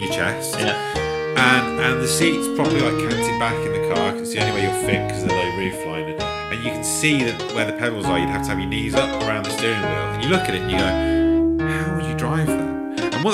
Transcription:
Already playing: G#1 C#3 A#4
0.10 E4
0.53 G#3 G#4
0.62 F#4
0.68 G#4
0.93 D#2 D#3 G4
1.36 D#2 A#3 G4
1.77 D#3
2.20 A#3 C#4
2.63 A#1 D#3 D#4
2.70 E4
2.79 D#4
3.06 A#3
3.11 A#4
3.49 D#3
3.93 A#3 G#4
4.37 G#1 G#3
4.41 F#4
4.81 G#1 D#4
5.28 G#3 A#4
5.73 D#4
6.18 D#2 G#3 G#4
6.65 D#4
7.12 G#3
7.20 A#4
7.28 G#4
7.39 F#4
7.49 G#4
7.58 D#4
8.03 C#2 C#3
8.93 C#4 E4 G#4
8.97 C#5
9.13 C5
9.20 A4
9.44 G#4
9.49 A4
9.58 G#4
9.83 G#1 G#3
10.23 G#4
10.33 F#4
10.71 D2 C#4 E4 G#4
10.79 E4
11.59 D#2 D#3
12.47 C#4 D#4 G4
12.97 D#4
13.02 F4
13.12 D#4

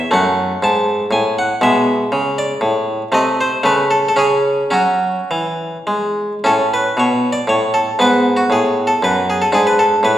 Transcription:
0.11 F#2 A3 F#5
0.63 G#2 A5
1.11 A2 G#5
1.39 F#5
1.61 B2 G#3 E5
2.12 C#3
2.38 D5
2.61 A2
3.12 C3 A3 D#5
3.41 C5
3.63 C#3 A3 B4
3.91 A4
4.09 A4
4.16 C#3 C#4 G#4
4.71 F#3 C#4 F#4
5.31 E3
5.87 G#3
6.44 A2 C#4 A4
6.74 B4
6.97 B2 C#5
7.33 D5
7.47 A2 C#5
7.74 A4
7.99 G#2 B3 B4
8.37 F#4
8.50 A2 G#4
8.87 A4
9.03 F#2 B4
9.30 G#4
9.42 A4
9.52 G#2 D4 G#4
9.67 B4
9.79 A4
10.03 A2 B4

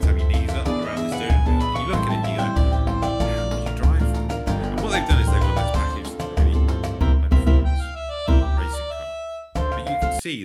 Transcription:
Already playing: C4 E4 A4 C5 E5
0.03 F2 C3, pandeiro, maracas, surdo
0.19 A4 C5 E5, pandeiro, maracas
0.33 C4 E4 F4 A4 C5 E5, pandeiro, tamborim, maracas, surdo
0.48 A4 C5 E5, pandeiro, tamborim, maracas
0.65 E2 E3 B3 D4 G#4 B4 D5 E5, pandeiro, tamborim, maracas, surdo
0.81 G#4 B4 D#5 E5, pandeiro, maracas
0.96 B3 D4 G#4 E5, muted cavaquinho stroke, pandeiro, maracas
1.11 G#4 B4 E5 F#5, pandeiro, tamborim, maracas
1.30 A#1 G#5, pandeiro, tamborim, maracas, surdo
1.45 B3 D4 G#4 B4 E5 A5, pandeiro, maracas
1.60 D4 G#4 B4 E5 B5, pandeiro, maracas
1.75 G#4 B4 E5 C#6, pandeiro, tamborim, maracas
1.92 A1 A2 G3 C4 E4 A4 C5 E5 G5 C6, pandeiro, tamborim, maracas, surdo
2.08 G3 C4 E4 C5 E5 G5 A5, pandeiro, maracas
2.24 E5, muted cavaquinho stroke, pandeiro, tamborim, maracas
2.38 G3 C4 E4 C5 E5 G5, pandeiro, tamborim, maracas
2.55 A1 E3 D5, pandeiro, maracas, surdo
2.72 G4 C5 E5 G5, pandeiro, maracas
2.87 G3 C4 E4 A4 C5 E5 G5, pandeiro, tamborim
3.02 C5 D5 E5 G5, pandeiro, tamborim, maracas
3.19 A#1 A#2 A3 D4 F4 A4 D5 F5 A#5, pandeiro, tamborim, maracas, surdo
3.37 D5 F5 A#5, pandeiro, maracas
3.51 A3 D4 F4, muted cavaquinho stroke, pandeiro
3.66 D5 F5 A#5, pandeiro, tamborim, maracas
3.83 A1 F3, pandeiro, tamborim, maracas, surdo
3.99 A3 D4 F4 D5 F5 A#5, pandeiro, maracas
4.14 A4 D5 F5 A#5, pandeiro, maracas
4.29 D4 F4 A#4 D5 F5 A#5, pandeiro, tamborim, maracas
4.46 G1 G3 F4 A#4 D5 G5, pandeiro, tamborim, maracas, surdo
4.63 A#4 D5 G5, pandeiro, maracas
4.77 D4 F4 A#4, muted cavaquinho stroke, pandeiro, tamborim, maracas
4.93 A4 A#4 D5 G5, pandeiro, tamborim, maracas
5.10 A1 D3 A#4, pandeiro, maracas, surdo
5.27 D4 F4 A#4 C5 D5 G5, pandeiro, maracas
5.41 F4 A#4 B4 D5 G5, pandeiro, tamborim, maracas, surdo
5.57 A#4 D5 G5, pandeiro, tamborim, maracas
5.74 D2 D3 C4 F4 A4 C5 D5, pandeiro, tamborim, maracas, surdo
5.90 A4 C5 D5, pandeiro, maracas
6.05 C4 F4 A4, muted cavaquinho stroke, pandeiro, maracas
6.20 A4 C5 D5, pandeiro, tamborim, maracas
6.37 G2 A2, pandeiro, tamborim, maracas, surdo
6.52 C4 F4 A4 C5 D5, pandeiro, maracas
6.68 F4 A4 C5 D5, pandeiro, maracas
6.83 A4 C5 D5, pandeiro, tamborim, maracas
7.00 C2 A#3 C4 E4 A#4 C5 E5, surdo
7.31 C2 A#3 C4 E4 A#4 C5 E5, surdo
7.46 C2 A#3 C4 E4 A#4 C5 E5, surdo
7.65 G5
7.81 F5
7.95 E5
8.11 D5
8.27 C2 A#3 C4 E4 A#4 C5 E5, surdo
8.45 G4
8.59 A#4
8.74 D5
8.92 E5
9.55 D2 D3 D4 A4 C5 F5, pandeiro, tamborim, maracas, surdo
9.71 A4 C5 F5, pandeiro, tamborim, maracas
9.87 F5, muted cavaquinho stroke, pandeiro, tamborim
10.02 D2 C4 F4 A4 C5 F5, pandeiro, maracas, surdo

